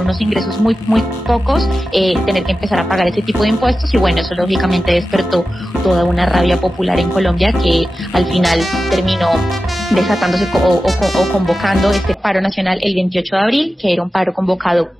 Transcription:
0.06 F2, bombo low, bombo rim, high conga, long guiro
0.21 high conga
0.35 C4 F4 A4, bombo rim, high conga, short guiro
0.50 bombo rim, short guiro
0.65 A2, bombo rim, high conga, long guiro
0.81 high conga
0.96 D2 C4 F4 A4, bombo low, bombo rim, high conga, short guiro
1.11 bombo rim, short guiro
1.26 C2, bombo low, bombo rim, high conga, long guiro
1.55 C4 E4 G4, bombo rim, high conga, short guiro
1.71 bombo rim, short guiro
1.86 E2, bombo rim, high conga, long guiro
2.00 high conga
2.15 G2 C4 E4 G4, bombo low, bombo rim, high conga, short guiro
2.30 bombo rim, short guiro
2.45 F2, bombo low, bombo rim, high conga, long guiro
2.61 high conga
2.74 C4 F4 A4, bombo rim, high conga, short guiro
2.90 bombo rim, short guiro
3.05 A2, bombo rim, high conga, long guiro
3.34 D2 C4 F4 A4, bombo low, bombo rim, high conga, short guiro
3.49 bombo rim, short guiro
3.64 C2, bombo low, bombo rim, high conga, long guiro
3.95 C4 E4 G4, bombo rim, high conga, short guiro
4.10 bombo rim, short guiro
4.25 E2, bombo rim, high conga, long guiro
4.40 high conga
4.54 G2 C4 E4 G4, bombo low, bombo rim, high conga, short guiro
4.70 bombo rim, short guiro
4.85 F2, bombo low, bombo rim, high conga, long guiro
5.00 high conga
5.15 C4 F4 A4, bombo rim, high conga, short guiro
5.30 bombo rim, short guiro
5.46 A2, bombo rim, high conga, long guiro
5.60 high conga
5.75 C2 C4 F4 A4, bombo low, bombo rim, high conga, short guiro
5.91 bombo rim, short guiro
6.05 C2, bombo low, bombo rim, high conga, long guiro
6.20 high conga
6.34 C4 E4 G4, bombo rim, high conga, short guiro
6.50 bombo rim, short guiro
6.65 E2, bombo rim, high conga, long guiro
6.94 G2 C4 E4 G4, bombo low, bombo rim, high conga, short guiro
7.11 bombo rim, short guiro
7.25 C2, bombo low, bombo rim, high conga, long guiro
7.40 high conga
7.54 C4 E4 G4, bombo rim, high conga, short guiro
7.70 bombo rim, short guiro
7.85 E2, bombo rim, high conga, long guiro
7.99 high conga
8.14 G2 C4 E4 G4, bombo low, bombo rim, low conga, short guiro
8.29 bombo rim, low conga, short guiro
8.45 C2 A4, bombo low, bombo rim, long guiro
8.59 G4, high conga
8.73 C4 E4 G4, bombo rim, high conga, short guiro
8.90 F4, bombo rim, short guiro
9.04 G2 E4, bombo rim, high conga, long guiro
9.19 high conga
9.33 G2 C4 E4 G4, bombo low, bombo rim, high conga, short guiro
9.50 G4, bombo rim, short guiro
9.64 F2 F4, bombo low, bombo rim, high conga, long guiro
9.79 high conga
9.94 C4 F4 A4, bombo rim, high conga, short guiro
10.09 bombo rim, short guiro
10.24 C2, bombo rim, high conga, long guiro
10.39 high conga
10.54 C2 C4 F4 A4, bombo low, bombo rim, high conga, low conga, short guiro
10.70 bombo rim, short guiro
10.84 C2 A4, bombo low, bombo rim, high conga, long guiro
10.99 G4, high conga
11.14 C4 E4 G4, bombo rim, high conga, short guiro
11.30 bombo rim, short guiro
11.45 G2 E4, bombo rim, high conga, long guiro
11.60 high conga
11.74 C2 C4 E4 G4, bombo low, bombo rim, high conga, short guiro
11.90 G4, bombo rim, short guiro
12.04 F2 A4, bombo low, bombo rim, high conga, long guiro

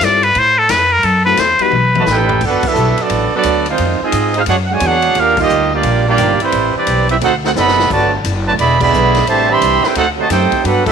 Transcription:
Already playing: G3 C4 E4 F4 A4
0.01 G2 D5, kick, snare, hi-hat pedal, ride
0.23 B4, ride
0.35 A2 C5, kick, ride
0.58 A4
0.69 F2 B4, kick, snare, hi-hat pedal, ride
0.93 A#4
1.03 F#2 A4, kick, ride
1.25 A3 C4 E4 F#4 A4 B4
1.37 E2 C5, kick, snare, hi-hat pedal, ride
1.59 G3 B3 D#4 F#4 B4, muted upright bass stroke, ride
1.71 B1, high tom
1.95 D#3 A3 A5, high tom
1.99 F#3 F#4 B4 D#5
2.06 A1 A3 D#4 G4 B4 G5, snare, hi-hat pedal
2.10 A4
2.29 floor tom
2.41 G1 D4 F#4, kick, crash
2.45 B3 A4 B4 F#5
2.63 F#3 B3 D4 E4 E5, kick, crash
2.67 A4 B4
2.74 B1 G3 B3 F#4 A4, hi-hat pedal
2.98 F#3 B3 D4 F#4 A4 D5, muted upright bass stroke, ride
3.10 A1, kick, ride
3.33 F#3 B3 D4 F#4 A4 D5, muted upright bass stroke
3.43 D2, kick, hi-hat pedal, ride
3.66 D#3 G#3 C4 D#4 F4 C5, ride
3.70 G#3
3.78 F2, kick, ride
4.01 G#3 C4 D#4 F4 G#4 D#5, muted upright bass stroke
4.12 G#2, kick, hi-hat pedal, ride
4.34 G#3 C4 D#4 F4 G#4 C5 F5, ride
4.46 F#2 G#3 D4 F#4 G#4 C#5 F#5, kick, ride
4.66 G#2 D3 G#3 F#5
4.73 F#4 C#5 D5 G#5
4.80 E2 F#3 G#3 A#3 D4 F#4 G#4, kick, hi-hat pedal, ride
4.87 D4 G#4 C#5 F#5
5.02 ride
5.15 D#2 A#3 D4 F4 G4 A#4 F5, kick, ride
5.19 D4
5.37 G3 A#3 D#4 F4 G4 D#5, kick, crash
5.49 D2, hi-hat pedal
5.71 G3 A#3 D4 F4 G4 D5
5.83 A#1, kick, ride
6.06 G3 A#3 D4 F4 G4 D5
6.17 G1 F3 D4 D#4 G4, kick, hi-hat pedal, ride
6.40 E3 G3 C4 E4 B4 C5, muted upright bass stroke, ride
6.52 A1, kick, ride
6.74 E3 G3 C4 D4 G4 B4 D5, muted upright bass stroke
6.87 B1, kick, hi-hat pedal, ride
7.09 G3 C4 E4 G4 B4 E5, ride
7.21 D2 A3 C4 D#4 F#4 A4 C5 F#5, kick, ride
7.44 A3 C4 D#4 F#4 A4 C5 F#5, snare
7.55 F#1 C3 F#3 B3 D4 D#4 A4 C5 D#5 F#5 B5, snare, hi-hat pedal
7.68 snare
7.80 snare
7.90 G1 D3 F#3 G3 A3 B3 F#4 A4 B4 D5 A5, kick, crash
8.24 F#1, kick, hi-hat pedal, ride
8.47 D3 F#3 A3 F#4 B4 D5 A5
8.58 E1 D3 G#3 B3 G#4 D5 E5 B5, kick, ride
8.80 D3 G#3 B3 G#4 D5 E5 B5, kick, crash
8.93 B1 G#3 D4 E4 B4, hi-hat pedal
9.15 snare, ride
9.27 A1 C3 E3 G3 A3 C4 D4 G4 C5 E5 A5, kick, ride
9.50 E3 G3 C4 G4 E5 B5 C6
9.61 C2, kick, hi-hat pedal, ride
9.83 C4 E4 G4 B4 C5 G5, muted upright bass stroke, snare
9.95 D2 A3 C4 D#4 F#4 A4 C5 F#5, kick, ride
10.17 C3 F#3 A3 F#4 C5 D#5 A5
10.28 F#2 A3 C4 D#4 G4 A4 C5 G5, kick, snare, hi-hat pedal, ride
10.52 muted upright bass stroke, kick, ride
10.63 G2 F#3 B3 D4 F#4 A4 B4 F#5, kick, ride
10.86 F#3 B3 D4 E4 A4 B4 E5, kick, crash

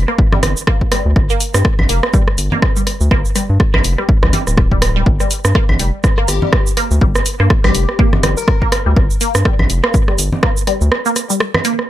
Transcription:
0.08 A#3, cross-stick
0.18 kick
0.32 G3, cross-stick, low conga
0.43 G1, cross-stick, open hi-hat, low conga
0.57 cabasa
0.67 A#3, kick, cross-stick
0.81 kick
0.92 G3, cross-stick, open hi-hat
1.06 D2
1.16 G1, kick, cross-stick
1.30 A#3, cabasa
1.40 open hi-hat, cabasa
1.54 G2 G3, cross-stick, cabasa
1.65 kick, cross-stick
1.79 A#1, cross-stick, low conga, claves
1.89 F1 A#3, open hi-hat, cabasa
2.03 cross-stick
2.14 G3, kick, cabasa
2.28 cross-stick
2.38 G1, open hi-hat, cabasa
2.52 A#3, low conga
2.62 kick, cross-stick
2.76 G3, cabasa
2.87 cross-stick, open hi-hat
3.01 D2, cabasa
3.11 G1 A#3, kick, cross-stick
3.25 cabasa
3.35 G3, cross-stick, open hi-hat, cabasa
3.50 G2
3.60 kick, cross-stick
3.74 A#1 A#3, cross-stick, low conga, claves
3.84 F1, open hi-hat, cabasa
3.98 G3, cross-stick
4.09 kick
4.23 C2, cross-stick, low conga
4.33 G3, open hi-hat, low conga
4.47 D1, cross-stick, cabasa
4.57 kick, cross-stick
4.71 G3, kick
4.82 cross-stick, open hi-hat
4.96 G3
5.06 G1, kick
5.20 G3, cross-stick, cabasa
5.31 open hi-hat, cabasa
5.45 G2, cross-stick, cabasa
5.55 A#3, kick, cross-stick
5.69 A#1, cross-stick, low conga, claves
5.79 F1 G3, open hi-hat, cabasa
6.04 kick, cross-stick, cabasa
6.18 A#3, cross-stick
6.28 G1 G4, cross-stick, open hi-hat, cabasa
6.42 G3, low conga
6.53 kick, cross-stick
6.67 cabasa
6.77 A#3, cross-stick, open hi-hat
6.91 D2, cabasa
7.01 G1 G3, kick
7.15 cross-stick, cabasa
7.26 open hi-hat, cabasa
7.40 G2 A#3, cross-stick
7.50 kick, cross-stick
7.64 A#1 G3 G4, cross-stick, low conga, claves
7.75 F1, open hi-hat, cabasa
7.89 cross-stick
7.99 A#3, kick
8.13 cross-stick, low conga
8.23 G1 G3, cross-stick, open hi-hat, low conga
8.37 A#4, cabasa
8.48 kick, cross-stick
8.62 A#3, kick
8.72 cross-stick, open hi-hat
8.86 D2 G3
8.96 G1, kick, cross-stick
9.10 cabasa
9.21 A#3, open hi-hat, cabasa
9.35 G2, cross-stick, cabasa
9.45 G3, kick, cross-stick
9.59 A#1, cross-stick, low conga, claves
9.70 F1, open hi-hat, cabasa
9.84 A#3, cross-stick
9.94 kick, cabasa
10.08 G3, cross-stick
10.19 G1, open hi-hat, cabasa
10.32 low conga
10.43 A#3, kick, cross-stick
10.57 cabasa
10.67 G3, cross-stick, open hi-hat
10.81 D2, cabasa
10.92 cross-stick
11.06 A#3, cabasa
11.16 cross-stick, open hi-hat, cabasa
11.30 G3, cabasa
11.40 cross-stick
11.54 cross-stick, low conga, claves
11.65 A#3, open hi-hat, cabasa
11.79 cross-stick

